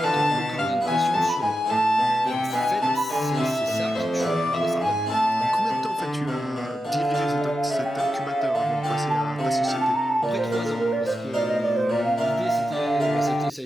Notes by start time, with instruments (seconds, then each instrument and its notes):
0.00 harpsichord D3 B3 F4 B4, flute A5, violin A5
0.04 cello D3
0.30 harpsichord B2, cello B2
0.58 harpsichord G2, cello G2, flute F5, violin F5
0.81 harpsichord B3 E4 B4
0.86 harpsichord E2, cello E2, violin G#5, flute G#5
1.14 harpsichord F2, cello F2, violin A5, flute A5
1.29 flute B5, violin B5
1.42 harpsichord G#2, cello G#2, violin G#5, flute G#5
1.65 harpsichord A3 E4 C5
1.70 harpsichord A2, cello A2, flute A5, violin A5
1.98 cello B2, harpsichord B2
2.27 harpsichord C3, cello C3, violin G5, flute G5
2.50 cello B2, harpsichord D4 E4 B4, flute G#5
2.55 harpsichord B2, violin G#5
2.82 harpsichord C3, cello C3, flute A5, violin A5
2.95 violin B5, flute B5
3.09 cello D3, harpsichord D3, violin G#5, flute G#5
3.34 harpsichord C4 E4 A4, violin E5
3.39 harpsichord C3, cello C3, flute E5
3.67 harpsichord A2, cello A2
3.95 harpsichord F2, cello F2, violin C5, flute C5
4.19 harpsichord B3 E4 G#4
4.24 harpsichord E2, cello E2, violin D5, flute D5
4.53 harpsichord F2, cello F2, violin E5, flute E5
4.82 harpsichord G#2, cello G#2, violin G#5, flute G#5
5.06 harpsichord C4 E4 A4
5.11 harpsichord A2, cello A2, violin A5, flute A5
5.40 harpsichord B2, cello B2
5.70 harpsichord C3, cello C3
5.98 harpsichord D3, cello D3
6.28 harpsichord C3, cello C3
6.56 harpsichord B2, cello B2
6.84 harpsichord D3, cello D3, violin F4, flute F5
7.14 harpsichord D4 F4 A4
7.42 flute D5
7.56 flute F5
7.69 cello C#3, harpsichord C#3, violin A4, flute E5
7.85 flute G5
7.97 harpsichord E4 G4 A4, flute F5
8.13 flute G5
8.26 flute F5
8.40 flute E5
8.54 harpsichord D3, cello D3, flute F5
8.82 harpsichord D4 F4 A4, flute G5
9.10 flute A5
9.38 harpsichord C3, cello C3, violin A4, flute F5
9.65 harpsichord D4 F4 A4, flute G5
9.80 flute A5
9.94 flute A#5
10.09 flute A5
10.23 harpsichord A#2, cello A#2, violin A#4, flute D5
10.38 flute C5
10.51 harpsichord D4 F4 A#4, flute A#4
10.65 flute A4
10.79 flute A#4
10.93 flute D5
11.06 cello A2, harpsichord A2, violin C5, flute C5
11.34 harpsichord D#4 F4 C5, flute D5
11.48 flute D#5
11.62 flute D5
11.76 flute C5
11.89 harpsichord A#2, cello A#2, violin A#4, flute D5
12.05 flute F5
12.18 harpsichord D4 F4 A#4, flute E5
12.45 flute F5
12.72 harpsichord D3, cello D3, violin G4, flute D5
12.87 flute F5
13.00 harpsichord D4 F4 A#4, flute E5
13.14 flute F5
13.27 flute G5
13.42 flute F5